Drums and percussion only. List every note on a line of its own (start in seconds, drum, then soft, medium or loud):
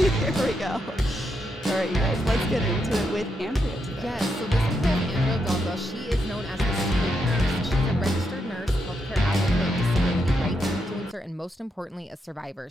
0.02 kick loud
0.34 snare loud
0.34 crash medium
0.98 kick loud
0.98 crash medium
1.63 snare loud
1.63 crash medium
1.95 kick loud
2.13 snare soft
2.27 kick loud
2.27 crash medium
2.91 snare loud
2.91 crash medium
3.56 kick loud
3.56 crash medium
4.19 snare loud
4.19 crash medium
4.52 kick loud
4.69 snare soft
4.83 kick loud
4.83 crash medium
5.47 snare loud
5.47 crash medium
6.12 kick loud
6.12 crash medium
6.60 kick loud
6.76 snare loud
6.76 crash medium
6.92 kick loud
7.26 snare soft
7.40 kick loud
7.40 crash medium
7.72 kick loud
8.04 snare loud
8.04 crash medium
8.68 kick loud
8.68 crash medium
9.16 kick loud
9.32 snare loud
9.32 crash medium
9.48 kick loud
9.96 kick loud
9.96 crash medium
10.28 kick loud
10.60 snare loud
10.60 crash medium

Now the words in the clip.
here we go. All right, you guys. Let's get into it with Andrea today. Yes. So this week we have Andrea Dalzell. She is known as the seated nurse. She's a registered nurse, healthcare advocate, disability rights influencer, and most importantly, a survivor.